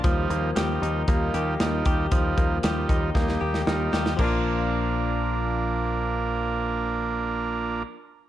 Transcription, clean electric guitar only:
\new Staff \with { instrumentName = "Clean electric guitar" } { \time 4/4 \key bes \major \tempo 4 = 116 f8 bes8 g'8 ees'8 bes8 g'8 ees'8 g'8 | f8 bes8 g'8 ees'8 bes8 g'8 ees'8 g'8 | <f bes d' f'>1~ | <f bes d' f'>1 | }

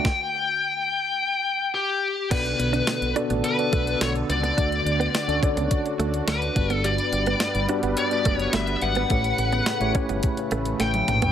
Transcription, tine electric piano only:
<<
  \new Staff \with { instrumentName = "Tine electric piano" } { \time 4/4 \key b \minor \tempo 4 = 106 r1 | <b d' fis' a' d''>4~ <b d' fis' a' d''>16 r16 <b d' fis' a' d''>8. <b d' fis' a' d''>4. r16 | <a d' fis' a' d''>4 r16 <cis' d' fis' a' d''>16 <d' fis' a' cis'' d''>4.~ <d' fis' a' cis'' d''>16 r16 <b d' fis' g' d''>8~ | <b d' fis' g' d''>4~ <b d' fis' g' d''>16 r16 <b d' fis' g' d''>8. <b d' fis' g' d''>4. r16 |
<a cis' e' g' cis''>4 r16 <a cis' e' g' cis''>16 <a cis' e' g' cis''>4.~ <a cis' e' g' cis''>16 r8. | }
  \new Staff \with { instrumentName = "Tine electric piano" } { \clef bass \time 4/4 \key b \minor r1 | b,4. r2 r8 | d4. r2 g,8~ | g,4 r2. |
a,4. r2 r8 | }
>>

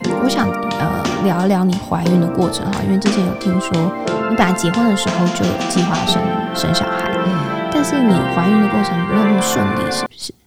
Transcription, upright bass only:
\new Staff \with { instrumentName = "Upright bass" } { \clef bass \time 6/8 \key f \major \tempo 4. = 60 g,,2~ g,,8 bes,,8 | c,2~ c,8 g,,8 | f,,2~ f,,8 g,,8 | f,,2~ f,,8 bes,,8 |
c,4. d,4 fis,,8 | }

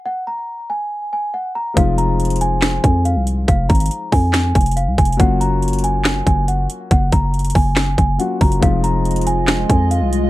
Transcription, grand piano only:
\new Staff \with { instrumentName = "Grand piano" } { \time 4/4 \key f \phrygian \tempo 4 = 140 r1 | <f aes c' ees' f'>1~ | <f aes c' ees' f'>1 | <ges bes des' f' ges'>1~ |
<ges bes des' f' ges'>2. <ges bes des' f' ges'>4 | <f aes c' ees' f'>1 | }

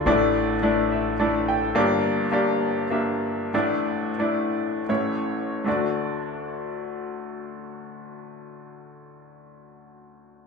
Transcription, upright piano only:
<<
  \new Staff \with { instrumentName = "Upright piano" } { \time 3/4 \key a \phrygian \tempo 4 = 86 << { r4. e''8 d''8 g''8 | r2. | r2. | r2. |
r2. | } \\ { <a d' e' d''>4 <a d' e' d''>4 <a d' e' a'>4 | <bes d' g' d''>4 <bes d' g' d''>4 <bes d' g' e''>4 | <a d' e' d''>4 <a d' e' d''>4 <a cis' e' cis''>4 | <a d' fis' d''>2.~ |
<a d' fis' d''>2. | } >> }
  \new Staff \with { instrumentName = "Upright piano" } { \clef bass \time 3/4 \key a \phrygian <a,, a,>2. | <g,, g,>2. | <a,, a,>2 <a,, a,>4 | d,2.~ |
d,2. | }
>>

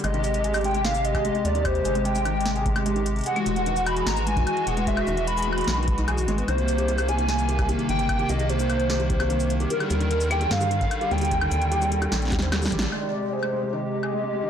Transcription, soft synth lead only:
\new Staff \with { instrumentName = "Soft synth lead" } { \time 4/4 \key aes \lydian \tempo 4 = 149 ees''4. g''8 f''8 ees''4 d''8 | c''4 g''2 r4 | fis''4. b''8 bes''8 gis''4 fis''8 | e''4 b''2 r4 |
c''4. aes''4. r8 g''8~ | g''8 ees''8 c''2~ c''8 r8 | bes'4. g''8 f''4. g''8~ | g''2. r4 |
d''4 c''4 ees''2 | }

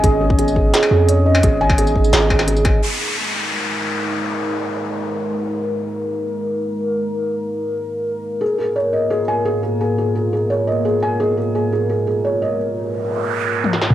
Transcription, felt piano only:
\new Staff \with { instrumentName = "Felt piano" } { \time 4/4 \key ais \phrygian \tempo 4 = 172 gis'8 gis'8 gis'8 gis'8 gis'8 gis'8 cis''8 dis''8 | gis'8 gis''8 gis'8 gis'8 gis'8 gis'8 gis'8 gis'8 | r1 | r1 |
r1 | r1 | gis'8 gis'8 cis''8 dis''8 gis'8 gis''8 gis'8 gis'8 | gis'8 gis'8 gis'8 gis'8 cis''8 dis''8 gis'8 gis''8 |
gis'8 gis'8 gis'8 gis'8 gis'8 gis'8 cis''8 dis''8 | r1 | }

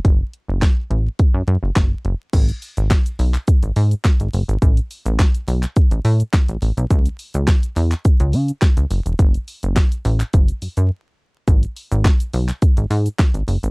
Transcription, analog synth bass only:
\new Staff \with { instrumentName = "Analog synth bass" } { \clef bass \time 4/4 \key cis \phrygian \tempo 4 = 105 fis,,8 r16 fis,,8 r16 a,,8 r16 fis,16 fis,16 fis,,16 fis,,8 fis,,16 r16 | gis,,8 r16 gis,,8 r16 b,,8 r16 gis,,16 gis,8 r16 gis,,16 fis,,16 gis,,16 | a,,8 r16 a,,8 r16 b,,8 r16 a,,16 a,8 r16 a,,16 a,,16 b,,16 | cis,8 r16 cis,8 r16 e,8 r16 cis,16 cis8 r16 cis,16 fis,,16 e,,16 |
fis,,8 r16 fis,,8 r16 a,,8 fis,,8 fis,16 fis,16 r4 | gis,,8 r16 gis,,8 r16 b,,8 r16 gis,,16 gis,8 r16 gis,,16 fis,,16 gis,,16 | }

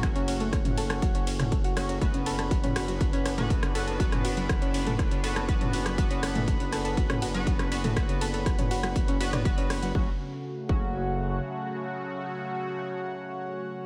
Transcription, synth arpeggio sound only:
\new Staff \with { instrumentName = "Synth arpeggio sound" } { \time 4/4 \key fis \minor \tempo 4 = 121 <fis fis'>16 <cis' cis''>16 <cis' cis''>16 <a a'>16 <a a'>16 <cis cis'>16 <a' a''>16 <a' a''>16 <fis fis'>16 <cis' cis''>16 <cis' cis''>16 <cis cis'>16 <a a'>16 <fis' fis''>16 <cis' cis''>16 <cis' cis''>16 | <a a'>16 <cis cis'>16 <a' a''>16 <a' a''>16 <fis fis'>16 <cis' cis''>16 <fis' fis''>16 <fis fis'>16 <fis fis'>16 <cis' cis''>16 <cis' cis''>16 <a a'>16 <a a'>16 <cis cis'>16 <a' a''>16 <a' a''>16 | <fis fis'>16 <cis' cis''>16 <fis' fis''>16 <fis fis'>16 <fis fis'>16 <cis' cis''>16 <cis' cis''>16 <a a'>16 <a a'>16 <cis cis'>16 <a' a''>16 <a' a''>16 <fis fis'>16 <cis' cis''>16 <fis' fis''>16 <fis fis'>16 | <fis fis'>16 <cis' cis''>16 <cis' cis''>16 <a a'>16 <a a'>16 <cis cis'>16 <a' a''>16 <a' a''>16 <fis fis'>16 <cis' cis''>16 <fis' fis''>16 <fis fis'>16 <fis fis'>16 <cis' cis''>16 <cis' cis''>16 <a a'>16 |
<a a'>16 <cis cis'>16 <a' a''>16 <a' a''>16 <fis fis'>16 <cis' cis''>16 <fis' fis''>16 <fis fis'>16 <fis fis'>16 <cis' cis''>16 <fis' fis''>16 <d' d''>16 <fis fis'>16 <cis' cis''>16 <cis' cis''>16 <fis fis'>16 | fis16 r4 r16 fis16 r2 r16 | r1 | }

